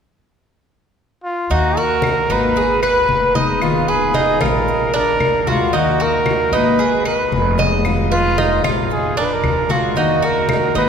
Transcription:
1.24 F4
1.50 D#2 D#3 A#3 D#4 F#4, high conga
1.76 F#4 A#4, high conga
2.02 high conga, claves
2.29 G#1 A#3 D#4 F#4 B4
2.55 G#4, muted steel-string acoustic guitar stroke, high conga
2.82 B4, high conga, claves
3.09 F1, high conga
3.35 G#3 B3 D#4 G#4 D#5, high conga
3.62 B2 D#3 G#3 D#4 F4, high conga, claves
3.88 G#4 B4, high conga
4.14 D#4, high conga
4.40 A#1 D#3 G#3 D#4 F4 A#4, high conga, claves
4.68 muted steel-string acoustic guitar stroke, high conga
4.94 D4 A#4, high conga
5.20 D#2, high conga, claves
5.47 G#3 D4 F4 F#4, high conga
5.73 D#3 A#3 D#4 F#4, high conga
6.00 F#4 A#4, high conga
6.26 high conga, claves
6.52 G#1 A#3 D#4 F#4 B4
6.79 G#4, muted steel-string acoustic guitar stroke, high conga
7.05 B4, high conga, claves
7.32 F1, high conga
7.58 G#3 B3 D#4 G#4 D#5, high conga
7.85 B2 D#3 G#3 D#4 F4, high conga, claves
8.12 F4 B4, high conga
8.38 D#4, high conga
8.64 A#1 D#3 G#3 D#4 F4, high conga, claves
8.90 G#4, muted steel-string acoustic guitar stroke, high conga
9.17 D4 A#4, high conga
9.25 B4
9.33 A#4
9.43 D#2, high conga, claves
9.69 G#3 D4 F4 F#4, high conga
9.95 D#3 A#3 D#4 F#4, high conga
10.22 F#4 A#4, high conga
10.49 high conga, claves
10.75 G#1 A#3 D#4 F#4 B4

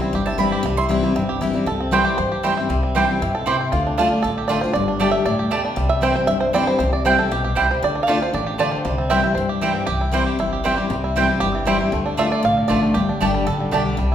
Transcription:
Already playing: C3 G3 E4 G4
0.00 C4 E4
0.13 G1 G2 G4
0.26 E4 A5
0.38 E3 G3 C4 E4 B5
0.52 G4
0.63 C2 C3 G3
0.77 E4 C6
0.89 E3 G3 C4 E4
1.03 G3 C4 E4
1.15 G1 G2 C4
1.29 G4
1.41 E3 G3 C4 E4
1.53 G3 C4 E4
1.66 C2 C3 A4
1.80 C4
1.91 E3 G3 C4 E4 G4 C5 G5
2.05 G4
2.18 G2 C5
2.32 G4
2.43 E3 G3 C4 E4 C5 G5
2.57 C4 E4
2.69 C2 C3 G3
2.83 C4
2.95 E3 G3 C4 E4 G4 C5 G5
3.08 C4 E4
3.22 G2 B2 E4
3.35 A4
3.46 C3 C4 E4 G4 C5 G5
3.61 E4
3.72 D2 D3 F4
3.87 D4
3.98 D3 A3 D4 F4 D5 A5
4.12 D4
4.22 A1 A2 A4
4.38 G4
4.48 D3 A3 D4 F4 D5 A5
4.61 F4 C5
4.66 D4
4.73 G1 G2 D5
4.88 D4
5.00 D3 G3 A3 D4 G4 D5 A5
5.11 E5
5.25 D2 A2 D5
5.39 G4
5.51 B2 G3 A3 G4 D5 A5
5.65 D4
5.76 C2 C3 G3
5.89 E5
6.01 E3 G3 C4 E4 C5 G5
6.14 C4 E4 C5
6.27 G1 G2 E5
6.40 C5
6.53 E3 G3 C4 E4 C5 D5 G5
6.67 C5
6.79 C2 C3 C5
6.93 D5
7.05 E3 G3 C4 E4 C5 G5
7.18 C4 E4 A4
7.31 B1 B2 G4
7.44 G4
7.55 C2 C3 G3 C4 E4 C5 G5
7.71 C5
7.82 D2 D3 D5
7.95 D4
8.03 A3 F5
8.08 D3 A3 D4 F4 G4 D5 A5
8.20 D4 F4 C5
8.34 A1 E3 D5
8.47 G4
8.58 D3 A3 F4 D5 A5
8.71 C5
8.85 C2 C3 G3
8.98 C4
9.10 E3 G3 C4 E4 C5 E5 G5
9.24 C4 E4
9.35 G2 C5
9.49 G4
9.61 E3 G3 C4 E4 C5 G5
9.75 C4
9.86 C2 C3 G4
10.01 E4
10.11 E3 G3 C4 E4 C5 G5
10.26 G4
10.39 G1 G2 E4
10.53 G4
10.64 E3 G3 C4 E4 C5 G5
10.76 C4 E4 G4
10.90 C2 C3 G3
11.04 E4
11.16 E3 G3 C4 E4 C5 G5
11.29 G3 C4 E4
11.40 G1 G2 G4
11.55 E3
11.65 E3 G3 C4 E4 C5 G5
11.78 G3 C4 E4
11.92 D2 D3 A3
12.06 D4
12.17 D3 A3 D4 F4 D5 E5 A5
12.32 D5
12.43 B1 A2 F5
12.57 D3
12.68 A1 D3 A3 D4 F4 D5 A5
12.83 A3
12.94 G1 G2 G4
13.09 D4
13.20 G1 D3 G3 A3 D4 G4 D5 A5
13.34 G3
13.47 A1 D3 A4
13.60 D3
13.71 B1 D3 G3 A3 D4 G4 D5 A5
13.86 G3
13.97 C2 C3 G3

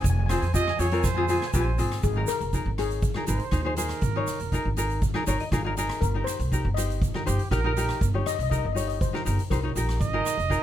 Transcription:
0.02 F1 G#5, kick, closed hi-hat, shaker
0.10 G#5
0.19 G#5
0.26 C4 G#4 C5 G#5, cross-stick, closed hi-hat, shaker
0.30 F4 G#5
0.40 F2 G#5, closed hi-hat
0.47 G#5
0.54 C4 F4 G4 D#5 G#5, kick, closed hi-hat, shaker
0.62 G#5
0.68 G#5, cross-stick
0.78 F2 C4 F4 G#4 C#5 G#5, closed hi-hat, shaker
0.86 G#5
0.91 C4 F4 A#4 G#5, closed hi-hat
1.00 G#5, kick, cross-stick, closed hi-hat, shaker
1.05 C5 G#5
1.15 C4 F4 G#4 G#5
1.23 G#5
1.28 C4 F4 G#4 G#5, closed hi-hat, shaker
1.38 G#5, cross-stick, closed hi-hat
1.47 G#5
1.53 A#1 C4 F4 G4 C5 G#5, kick, closed hi-hat, shaker
1.60 G#5
1.78 G#1 C4 F4 G#4, closed hi-hat, shaker
1.92 cross-stick, closed hi-hat
2.03 G#1 G#4, kick, closed hi-hat, shaker
2.16 D#4 G#4 A#4
2.27 A#4, cross-stick, closed hi-hat, shaker
2.41 F1, closed hi-hat, shaker
2.53 D#4 G#4 A#4, kick, closed hi-hat, shaker
2.66 G#1
2.78 D#4 G#4 C#5, cross-stick, closed hi-hat
2.90 closed hi-hat, shaker
3.02 kick, closed hi-hat, shaker
3.14 D#4 G#4 A#4, cross-stick
3.27 G#1 D#4 G#4 A#4 C5, closed hi-hat, shaker
3.40 closed hi-hat
3.51 D#2 D#4 G#4 C5, kick, cross-stick, closed hi-hat, shaker
3.65 D#4 G#4 C5
3.76 D#4 G#4 A#4 C5, closed hi-hat, shaker
3.89 cross-stick, closed hi-hat, shaker
4.01 G#1, kick, closed hi-hat, shaker
4.16 D#4 G#4 C#5
4.27 cross-stick, closed hi-hat, shaker
4.39 F1, closed hi-hat, shaker
4.52 D#4 G#4 A#4, kick, closed hi-hat, shaker
4.65 G#1
4.77 D#4 G#4 A#4, closed hi-hat, shaker
4.90 closed hi-hat, shaker
5.01 kick, closed hi-hat, shaker
5.14 D#4 G#4 A#4, cross-stick
5.26 G#1 D#4 G#4 A#4 C#5, closed hi-hat, shaker
5.40 D#5, closed hi-hat
5.51 G#1 D#4 G#4 A#4 F5, kick, cross-stick, closed hi-hat, shaker
5.64 D#4 G#4 A#4
5.77 D#4 G#4 A#4, closed hi-hat, shaker
5.89 cross-stick, closed hi-hat, shaker
6.01 G1 A#4, kick, closed hi-hat, shaker
6.14 D#4 G4 A#4
6.24 C5, cross-stick, closed hi-hat, shaker
6.39 C2, closed hi-hat, shaker
6.52 D#4 G4 A#4, kick, closed hi-hat, shaker
6.65 G1
6.74 D#4 G4 C5 D#5, cross-stick, closed hi-hat, shaker
6.90 closed hi-hat, shaker
7.02 kick, closed hi-hat, shaker
7.14 D#4 G4 A#4, cross-stick
7.25 G1 D#4 G4 C5, closed hi-hat, shaker
7.39 closed hi-hat
7.51 A#1 D#4 G4 A#4, kick, cross-stick, closed hi-hat, shaker
7.64 D#4 G4 A#4
7.76 D#4 G4 A#4, closed hi-hat, shaker
7.89 cross-stick, closed hi-hat
8.01 G1, kick, closed hi-hat, shaker
8.14 D#4 G4 C#5
8.26 D#5, cross-stick, closed hi-hat, shaker
8.35 D#5
8.39 C2 D#5, closed hi-hat, shaker
8.50 D#4 G4 A#4 D#5, kick, closed hi-hat, shaker
8.58 D#5
8.65 G1 D#5
8.73 D#4 G4 C#5 D#5
8.77 D#5, closed hi-hat, shaker
8.88 D#5, closed hi-hat
9.01 C5, kick, closed hi-hat, shaker
9.13 D#4 G4 A#4, cross-stick
9.25 G1 D#4 G4 A#4, closed hi-hat, shaker
9.39 closed hi-hat, shaker
9.50 C2 D#4 G4 A#4 C5, kick, cross-stick, closed hi-hat, shaker
9.63 D#4 G4 C#5
9.75 A#1 D#4 G4 A#4, closed hi-hat, shaker
9.89 cross-stick, closed hi-hat, shaker
10.01 G#1 D#5, kick, closed hi-hat, shaker
10.13 D#4 G#4 A#4
10.26 cross-stick, closed hi-hat, shaker
10.38 F1, closed hi-hat, shaker
10.50 D#4 G#4 A#4, kick, closed hi-hat, shaker

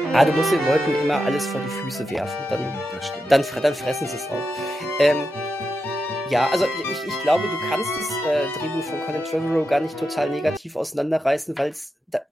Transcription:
0.06 E3 C4 C5 G5
0.32 G4
0.58 D3 F#4 C5 A5
0.85 A4
1.13 G3 G4 B4 G5
1.67 B5
1.95 E5
2.08 F#5
2.21 G2 A#4 D5 G5
2.49 G2 A#4 D5
2.74 G2 A#4 D5 A5
2.99 G2 A#4 D5 G5
3.13 F5
3.26 C3 G4 D#5
3.52 C3 G4 D#5
3.78 C3 G4 D#5 G5
4.04 C3 G4 D#5 F5
4.18 G5
4.31 C3 F#4 D5 A5
4.57 C3 F#4 D5
4.82 C3 F#4 D5 C6
5.07 C3 F#4 D5 A#5
5.19 A5
5.33 A#2 G4 D5 G5
5.58 A#2 G4 D5
5.84 A#2 G4 D5 A#5
6.09 A#2 G4 D5
6.34 C3 G4 E5 C6
6.60 C3 G4 E5
6.84 C3 G4 E5 D6
7.09 C3 G4 E5 C6
7.22 B5
7.35 A2 F#4 E5 C6
7.60 A2 F#4 E5
7.84 A#2 F#4 E5 C#6
8.09 A#2 F#4 E5 B5
8.23 A#5
8.34 B2 F#4 D#5 B5
8.60 B2 F#4 D#5 A5
8.86 C3 E4 B4 G5
9.13 C3 E4 B4 E5
9.39 B2 E4 G4 B4
9.65 B2 E4 G4
9.92 B2 E4 F#4
10.19 B2 F#4
10.46 G2 B3 G4

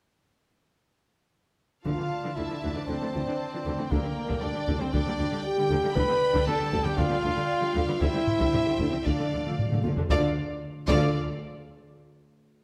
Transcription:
1.84 D2 D3 E3 D4 F4 D5 F5 A5, taiko
1.97 D3 E3 A3
2.24 D3 E3 D4
2.36 D2 D3 E3 A3 E4 E5
2.50 D3 E3 F3
2.63 D2 D3 E3 D4
2.75 D3 E3 A3 D4 D5
2.87 D2 D3 E3 C4 D4 C5
3.01 D3 E3 A3
3.14 D2 D3 E3 F3
3.26 D3 E3 D4
3.53 D3 E3 F3
3.65 D2 D3 E3 D4
3.77 D3 E3 A3
3.90 D2 D3 G3 A#3 D4 A#4 G5, taiko
4.03 D3 G3 A#3
4.28 D3 G3 D4, taiko
4.40 D2 D3 G3 A#3 D4 D5
4.54 D3 G3
4.67 D2 D3 G3 D4, taiko
4.79 D3 G3 A#3 C4 C5
4.93 D2 D3 G3 D4 D5, taiko
5.06 D3 G3 A#3
5.18 D2 D3 G3
5.31 D3 G3 D4
5.43 G4 G5
5.58 D3 G3
5.70 D2 D3 G3 D4
5.83 D3 G3 A#3
5.94 D2 D3 G3 D4 B4 D5 B5, taiko
6.09 D3 G3 B3
6.34 D3 G3 D4, taiko
6.46 D2 D3 G3 B3 A4 A5
6.59 D3 G3
6.72 D2 D3 G3 D4, taiko
6.84 D3 G3 B3 G4 G5
6.96 D2 D3 G3 D4 F4 F5, taiko
7.00 F4
7.09 D3 G3 B3
7.22 D2 D3 G3
7.35 D3 G3 D4
7.61 D3 G3
7.74 D2 D3 G3 D4
7.88 D3 G3 B3
8.00 D2 D3 G3 E4 C5 E5 G5, taiko
8.14 D3 G3 C4
8.27 taiko low-mid
8.39 D3 G3 E4, taiko
8.52 D2 D3 G3 C4, taiko low-mid
8.65 D3 G3
8.76 D2 D3 G3 E4, taiko
8.81 D2
8.90 D3 G3 C4
9.04 D2 D3 A3 D4 F4 D5 F5, taiko
9.13 D3
9.18 D3 A3 D4
9.28 D3 A3
9.33 D2 D3
9.43 D3 A3 F4
9.51 D3
9.59 D3, taiko low-mid
9.67 D3
9.71 D3 A3, taiko low-mid
9.81 D2 D3 A3 F4, taiko high
9.86 D3
9.96 D3 A3 D4, taiko low
10.09 D2 D3 D4 F4 A4 D5 F5, taiko
10.88 D2 D3 F4 A4 D5 F5, taiko

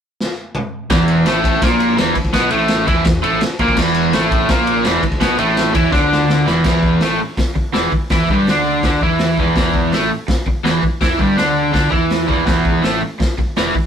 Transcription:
0.20 snare
0.55 mid tom
0.90 E1 E2 E3, kick, snare, ride
1.08 ride
1.26 A1 A2 A3, snare, ride
1.44 kick, ride
1.62 A#1 A#2 A#3, kick, snare, ride
1.80 ride
1.97 E1 E2 E3, snare, ride
2.15 muted overdriven electric guitar stroke, muted fingered electric bass stroke, kick, ride
2.25 kick
2.33 B1 B2 B3, kick, snare, ride
2.50 A1 A2 A3, ride
2.68 snare, ride
2.87 E2 E3 E4, kick, ride
3.03 E1 E2, kick, snare, ride
3.23 A1 A2 A3, ride
3.41 muted overdriven electric guitar stroke, muted fingered electric bass stroke, snare, ride
3.59 A#1 A#2 A#3, kick, ride
3.68 kick
3.76 E1 E2 E3, kick, snare, crash
3.95 ride
4.13 A1 A2 A3, snare, ride
4.31 kick, ride
4.49 A#1 A#2 A#3, kick, snare, ride
4.67 ride
4.84 E1 E2 E3, snare, ride
5.03 muted fingered electric bass stroke, muted overdriven electric guitar stroke, kick, ride
5.12 kick
5.21 B1 B2 B3, kick, snare, ride
5.38 A1 A2 A3, ride
5.57 snare, ride
5.74 E2 E3 E4, kick, ride
5.92 D2 D3 D4, kick, snare
6.12 snare
6.30 snare
6.46 E1 E2 E3, snare
6.63 E1 E2 E3, kick, snare, crash
6.83 kick
7.00 A1 A2 A3, snare, open hi-hat
7.20 muted overdriven electric guitar stroke, muted fingered electric bass stroke
7.37 muted fingered electric bass stroke, muted overdriven electric guitar stroke, kick, snare, open hi-hat
7.56 muted fingered electric bass stroke, muted overdriven electric guitar stroke, kick
7.74 E1 E2 E3, snare, open hi-hat
7.92 muted fingered electric bass stroke, muted overdriven electric guitar stroke, kick
8.10 E2 E3 E4, kick, snare, open hi-hat
8.29 G1 G2 G3, kick
8.47 D2 D3 D4, snare, open hi-hat
8.83 D2 D3 D4, kick, snare, open hi-hat
9.01 E2 E3 E4, kick
9.19 snare, open hi-hat
9.38 E1 E2 E3, kick
9.56 E1 E2 E3, kick, snare, open hi-hat
9.74 kick
9.92 A1 A2 A3, snare, open hi-hat
10.10 muted overdriven electric guitar stroke, muted fingered electric bass stroke
10.28 muted overdriven electric guitar stroke, muted fingered electric bass stroke, kick, snare, open hi-hat
10.46 muted fingered electric bass stroke, muted overdriven electric guitar stroke, kick
10.64 E1 E2 E3, snare, open hi-hat
10.83 muted overdriven electric guitar stroke, muted fingered electric bass stroke, kick
11.01 E2 E3 E4, kick, snare, open hi-hat
11.17 G1 G2 G3, kick
11.36 D2 D3 D4, snare, open hi-hat
11.73 D2 D3 D4, kick, snare, open hi-hat
11.91 E2 E3 E4, kick
12.10 snare, open hi-hat
12.27 E1 E2 E3, kick
12.46 E1 E2 E3, kick, snare, open hi-hat
12.65 kick
12.82 A1 A2 A3, snare, open hi-hat
13.01 muted overdriven electric guitar stroke, muted fingered electric bass stroke
13.20 muted overdriven electric guitar stroke, kick, snare, open hi-hat
13.38 muted overdriven electric guitar stroke, muted fingered electric bass stroke, kick
13.56 E1 E2 E3, snare, open hi-hat
13.75 muted overdriven electric guitar stroke, muted fingered electric bass stroke, kick

